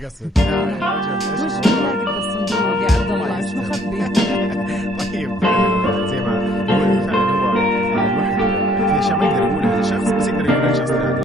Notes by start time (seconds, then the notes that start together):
0.35 G2 G3 A#3 D4 F4 A#4 A5, kick, closed hi-hat
0.82 G4
1.21 closed hi-hat
1.63 G3 D4 F4 A#4, snare, closed hi-hat
2.07 D5
2.47 snare, closed hi-hat
2.52 A#4
2.89 kick, snare, closed hi-hat
3.73 closed hi-hat
4.15 G3 D4 F4 A#4, snare, closed hi-hat
4.99 closed hi-hat
5.42 G2 F#3 G3 A#3 D#4 F4 A4 C5
5.84 G2 A#3 D4 F4 A4 D5 A5
6.26 G2 A#3 F4 A4
6.68 G2 G3 A#3 F4 A4 C5
7.11 G2 A#3 F4 A4 C5
7.52 G2 A#3 F4 A#4
7.94 G2 A#3 F4 G4
8.37 G2 A#3 F4 G4 A4
8.79 G2 A#3 F4 A4
9.21 G2 G3 A#3 F4 A4
9.63 G2 A#3 F4 A4
10.06 G2 A#3 F4 A4
10.47 C3 D#3 A#3 D4 D#4 G4 A#4 D5
10.89 C3 D4 D#4 A#4